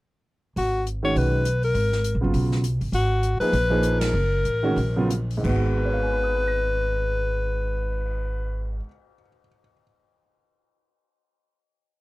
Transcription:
0.56 G#1 F#4, open hi-hat
0.87 closed hi-hat
1.03 D#3 G#3 C#4 F#4 C#5
1.16 B1 B4, open hi-hat
1.45 closed hi-hat
1.63 A#4, open hi-hat
1.74 G#1, open hi-hat
1.92 snare
2.04 closed hi-hat
2.15 A#1
2.21 G1 C#3 F#3 B3 F4
2.34 B1, open hi-hat
2.52 snare
2.64 closed hi-hat
2.81 G1, open hi-hat
2.92 G#1 F#4, open hi-hat
3.23 closed hi-hat
3.40 F3 A#3 D#4 G#4 B4, muted upright bass stroke, open hi-hat
3.53 A#1, open hi-hat
3.70 F3 A#3 D#4 G#4
3.83 closed hi-hat
4.00 A#4, snare, ride
4.13 F#1
4.45 A1, closed hi-hat
4.63 D#3 G#3 C#4 F#4
4.76 A#1, open hi-hat
4.96 C#3 F#3 B3 F4
5.10 closed hi-hat
5.31 open hi-hat
5.37 G#2 D#3
5.44 G#1 G#3 B3 B4, kick, crash
5.49 F#4
5.65 cymbal swell
5.78 A#4
5.86 C#5
5.94 F5
6.03 G#5
6.12 B5
6.24 D#6
6.35 F#6
6.48 A#6

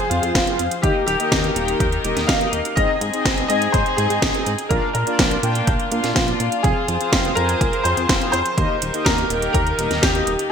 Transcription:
Already playing: F3 F4 G#4 C5
0.10 F2 C4 F4 G#4 F5, closed hi-hat
0.23 F2, closed hi-hat
0.35 F1, kick, snare, closed hi-hat
0.47 C4 F4 G#4 F5, closed hi-hat
0.59 F2, closed hi-hat
0.71 closed hi-hat
0.82 D#2 D#3 A#3 D#4 G4 A#4 D#5, kick, closed hi-hat
1.06 D#1 G4, closed hi-hat
1.20 A#3 D#4 G4 D#5, closed hi-hat
1.32 D#2, kick, snare, closed hi-hat
1.44 closed hi-hat
1.56 D#1 A#3 D#4 G4 G5, closed hi-hat
1.68 closed hi-hat
1.80 D#2, kick, closed hi-hat
1.92 closed hi-hat
2.04 D#1 A#3 D#4 G4 D#5, closed hi-hat
2.16 D#1, snare, closed hi-hat
2.27 D#2 F5, kick, snare, closed hi-hat
2.41 A#3 D#4 G4 D#5, closed hi-hat
2.53 D#1, closed hi-hat
2.65 closed hi-hat
2.76 G#1 C4 D#4 G#4 D#5, kick, closed hi-hat
3.01 G#2, closed hi-hat
3.13 C4 D#4 G#4 D#5, closed hi-hat
3.25 G#1, kick, snare, closed hi-hat
3.38 closed hi-hat
3.48 G#2 C4 D#4 G#4 D#5 G#5, closed hi-hat
3.62 closed hi-hat
3.72 G#1 C5, kick, closed hi-hat
3.86 closed hi-hat
3.97 G#2 C4 D#4 G#4 D#5, closed hi-hat
4.10 G#2, closed hi-hat
4.22 G#1, kick, snare, closed hi-hat
4.34 C4 D#4 G#4 D#5, closed hi-hat
4.46 G#2, closed hi-hat
4.59 closed hi-hat
4.69 A#1 A#3 D4 F4 A#4 D5, kick, closed hi-hat
4.93 A#2 A#4, closed hi-hat
5.07 A#3 D4 F4 D5, closed hi-hat
5.19 A#1, kick, snare, closed hi-hat
5.31 closed hi-hat
5.43 A#2 A#3 D4 F4 G5, closed hi-hat
5.55 closed hi-hat
5.67 A#1, kick, closed hi-hat
5.80 closed hi-hat
5.92 A#2 A#3 D4 F4 F5, closed hi-hat
6.04 A#2, snare, closed hi-hat
6.14 A#1 F4, kick, snare, closed hi-hat
6.28 A#3 D4 F4 D5, closed hi-hat
6.40 A#2, closed hi-hat
6.52 closed hi-hat
6.63 F1 F3 C4 F4 G#4 C5 F5, kick, closed hi-hat
6.88 F2, closed hi-hat
7.00 C4 F4 G#4 F5, closed hi-hat
7.13 F1, kick, snare, closed hi-hat
7.25 closed hi-hat
7.35 F2 C4 F4 G#4 A#4 G#5, closed hi-hat
7.49 closed hi-hat
7.61 F1, kick, closed hi-hat
7.73 closed hi-hat
7.84 F2 C4 F4 G#4 C5 F5, closed hi-hat
7.97 F2, closed hi-hat
8.09 F1, kick, snare, closed hi-hat
8.21 C4 F4 G#4 F5, closed hi-hat
8.32 F2 C5, closed hi-hat
8.46 closed hi-hat
8.58 D#2 D#3 A#3 D#4 G4 A#4 D#5, kick, closed hi-hat
8.82 D#1, closed hi-hat
8.94 A#3 D#4 G4 D#5, closed hi-hat
9.05 D#2 A#4, kick, snare, closed hi-hat
9.18 closed hi-hat
9.30 D#1 A#3 D#4 G4 G5, closed hi-hat
9.42 closed hi-hat
9.53 D#2 A#4, kick, closed hi-hat
9.67 closed hi-hat
9.79 D#1 A#3 D#4 G4 D#5, closed hi-hat
9.91 D#1, snare, closed hi-hat
10.01 D#2 G4, kick, snare, closed hi-hat
10.15 A#3 D#4 G4 D#5, closed hi-hat
10.27 D#1, closed hi-hat
10.39 closed hi-hat

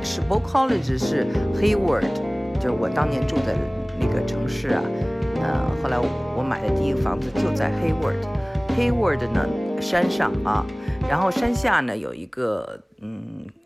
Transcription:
Already playing: G#3 A#3 C4 D#4 G4
0.02 F2, ride
0.22 kick
0.35 kick
0.55 muted upright bass stroke, ride
0.69 E1, snare, hi-hat pedal, ride
0.89 kick
1.00 G#3 A#3 C4 D#4 F4
1.22 ride
1.34 F1 G#3 A#3 C4 D#4 G4, kick, ride
1.67 F3, kick
1.88 C#3, ride
2.00 C2 D#3 G#3 A#3 C4 D#4 A4, snare, hi-hat pedal, ride
2.09 A#4
2.23 F3
2.55 G3, kick, ride
2.67 D2 A#2 F#3 A3 C4 D4 A4, ride
3.01 B1, kick
3.22 kick, ride
3.35 F#1, snare, hi-hat pedal, ride
3.56 kick
3.89 ride
4.00 G1 A#2 G3 D4 F4 A4, kick, ride
4.55 ride
4.67 A#1 F3 G3 A#3 D4 F4 A4, snare, hi-hat pedal, ride
5.01 A#3, kick
5.22 kick, ride
5.33 C2 E3 A#3 C4 D#4 G#4, ride
5.55 kick
5.68 C#2 A#3, kick
5.89 snare, ride
6.02 E1 G#3, snare, hi-hat pedal, ride
6.36 G3
6.55 ride
6.67 F1 G3 A#3 C4 D#4 G4, kick, ride
7.01 kick
7.21 snare, ride
7.34 G#1 G#3 A#3 C4 D#4 A#4, snare, hi-hat pedal, ride
7.56 C#4
7.70 C4
7.88 kick, ride
8.02 G1 A#3, ride
8.23 G#3
8.35 G3, kick
8.55 kick, ride
8.69 E1, snare, hi-hat pedal, ride
8.89 F3, kick
9.04 G#3
9.22 ride
9.34 G3 G#3 A#3 C4 D#4 A#4, kick, ride
9.57 F3
9.70 D#3
9.88 snare, ride
10.00 G#3 A#3 C4 D#4 F#4, snare, hi-hat pedal, ride
10.09 G4
10.34 kick
10.55 kick, ride
10.69 ride
10.88 kick
11.01 C4, kick, snare
11.21 ride
11.35 G3, snare, hi-hat pedal, ride
11.56 kick
11.70 C4

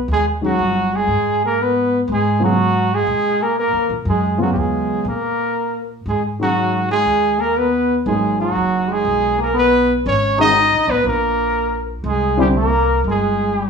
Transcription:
0.08 D#2 G#3
0.12 G#4
0.41 D#3 F#3 G#3 C#4 F#4
0.46 F#4
0.58 G1
0.94 G#3 G#4
1.07 G#2
1.45 A#3 A#4
1.61 B3 B4
2.08 G#2 G#3
2.13 G#4
2.40 C#3 F#3 B3 F4
2.44 F#4
2.93 G#3 G#4
3.07 A#2
3.42 A#3 A#4
3.59 A#3 A#4
3.73 D#3
3.89 A#2
4.05 F#2 G#3 G#4
4.38 C#3 F#3 B3 F4
4.42 F#4
4.52 D#2 G3 G4
4.59 G#3 G#4
5.05 A#2 A#3
5.09 A#4
6.06 G#2 G#3 G#4
6.39 D#3 F#3 G#3 C#4 F#4
6.91 G#3 G#4
7.05 D#2
7.39 A#3 A#4
7.58 B3 B4
8.06 G#1 F#3 G#3 A#3 D#4 G#4
8.39 F#3 F#4
8.55 F#1
8.88 G#3
8.93 G#4
9.05 B1
9.38 A#3
9.42 A#4
9.54 B3
9.59 B4
10.05 G#1 C#4 C#5
10.38 D#3 G#3 C#4 D#4 F#4 D#5
10.72 A#1
10.88 A1 B3 B4
11.04 A#1 A#3 A#4
12.04 C2 G#3 G#4
12.37 D3 G3 C4 E4 G4
12.55 A#3 A#4
13.04 G1 G#3
13.10 G#4

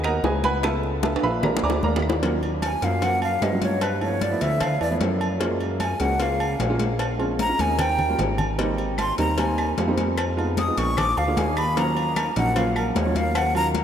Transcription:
Already playing: D#2
0.04 A#3 B3 F#4 A#4 D#5 F#5 A#5, high conga, high timbale, claves
0.23 C#2 G#4 B4 D#5 G#5, high bongo, low bongo, high conga, low timbale
0.44 B4 F#5 G#5 B5, high bongo, high conga, high timbale
0.63 A3 B3 F4 A4 E5 F5 A5, high bongo, high conga, high timbale, claves
0.83 high bongo, high conga
1.03 A4 E5 F5 A5, high bongo, high conga, high timbale
1.16 high timbale
1.23 A#1 B4 E5 F5 B5, high conga
1.43 G#3 D4 F4 A#4 D5 F5 A#5, high bongo, high conga, low conga, low timbale, claves
1.57 low bongo, low timbale
1.63 D2 D5 G#5 A#5 D6, high conga
1.70 low bongo, low timbale
1.83 D#2 A#4 D5 F5 A#5, high conga
1.96 low bongo, low timbale
2.02 high conga, claves
2.10 low bongo, low timbale
2.23 F#3 A#3 C#4 F4, cowbell, high conga
2.42 high conga, low agogo
2.62 G#5, cowbell, high conga, low timbale, low agogo
2.82 F#2 F#3 A#3 C#4 F4 F5, cowbell
3.02 F#3 A#3 C#4 F4 F#5, cowbell, high conga, low agogo
3.22 F5, high conga, low agogo
3.42 G2 D#5, cowbell, high conga, low timbale
3.52 F#3 A#3 C#4 F4
3.62 C#5, cowbell, high conga
3.81 B4, cowbell, high conga, low agogo
4.01 F3 A3 B3 E4 C#5, high conga, low agogo
4.21 D5, cowbell, high conga, low timbale
4.31 F3 A3 B3 E4
4.41 D2 E5, cowbell, high conga, low agogo
4.60 F5, cowbell, high conga, low conga, low agogo
4.81 E2 D5, high conga, low agogo
4.90 F3 A3 B3 E4
5.01 F#2, cowbell, high conga, low timbale
5.21 high conga, low agogo
5.40 G#3 A#3 C#4 F4, cowbell, high conga
5.60 high conga, low agogo
5.80 G#5, cowbell, high conga, low timbale, low agogo
6.00 C#2 G#3 A#3 C#4 F#4 F#5, cowbell
6.20 G#3 A#3 C#4 F4 F5, cowbell, high conga, low agogo
6.40 high conga, low agogo
6.60 A#1, cowbell, high conga, low timbale
6.70 G#3 A#3 C#4 F4
6.79 cowbell, high conga
6.99 cowbell, high conga, low agogo
7.19 G#3 C4 C#4 F4, high conga, low agogo
7.39 A#5, cowbell, high conga, low timbale
7.49 G#3 C4 C#4 F4
7.59 D#2 G#5, cowbell, high conga, low agogo
7.79 G5, cowbell, low conga, low agogo
7.99 low conga, low agogo
8.09 G3 A#3 C#4 F4
8.19 G#1, cowbell, low conga, low timbale
8.38 low conga, low agogo
8.58 G3 A#3 C4 D#4, cowbell, high conga
8.78 high conga, low agogo
8.98 C6, cowbell, high conga, low timbale, low agogo, claves
9.18 D#2 G3 A#3 C4 D#4 A#5, cowbell
9.38 G3 A#3 C4 D#4 G#5, cowbell, high conga, low agogo
9.58 high conga, low agogo, claves
9.78 F2, cowbell, high conga, low timbale
9.88 G3 A#3 C4 D#4
9.98 cowbell, high conga
10.18 cowbell, high conga, low agogo, claves
10.37 G#3 B3 D#4 F4, high conga, low agogo
10.57 D#6, cowbell, high conga, low timbale
10.68 G#3 B3 D#4 F4
10.77 A#1 C#6, cowbell, high conga, low agogo
10.97 D6, cowbell, high conga, low conga, low agogo, claves
11.17 D2 F5, high conga, low agogo
11.28 G#3 A#3 D4 F4
11.37 D#2 G#5, cowbell, high conga, low timbale
11.57 B5, high conga, low agogo, claves
11.77 F#3 A#3 C#4 F4 A#5, cowbell, high conga
11.96 high conga, low agogo
12.16 cowbell, high conga, low timbale, low agogo, claves
12.36 A#1 F#3 A#3 C#4 D#4 F#5, cowbell
12.56 F#3 A#3 C#4 F4 F5, cowbell, high conga, low agogo
12.75 A#4, high conga, low agogo, claves
12.95 D#2 C#5, cowbell, high conga, low timbale
13.06 F#3 A#3 C#4 F4
13.15 F5, cowbell, high conga
13.35 F#5, cowbell, high conga, low agogo, claves
13.55 F#3 A#3 C#4 F4 A#5, high conga, low agogo
13.74 cowbell, high conga, low timbale

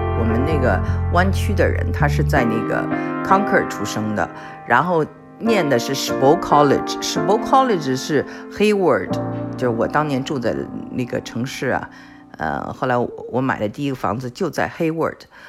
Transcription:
Already playing: F1 A3 F4 G4
0.29 A3 F4 G4
0.50 F1
0.87 F1
2.00 D2
2.36 D#3 C4 D#4 G4
2.91 C4 D#4 F4
3.29 C4 D#4 G4
5.46 A#3 D4 F4
6.08 A#3 D4 F4
6.50 A#3 D4 G4
7.16 A3 C4 F4
9.07 A#1 A#3 C4
9.13 D4

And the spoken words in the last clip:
我们那个湾区的人，他是在那个 Concord 出生的，然后念的是 s h b o College。s h b o College 是 Hayward，就是我当年住在的那个城市啊。呃，后来我买的第一个房子就在 Hayward。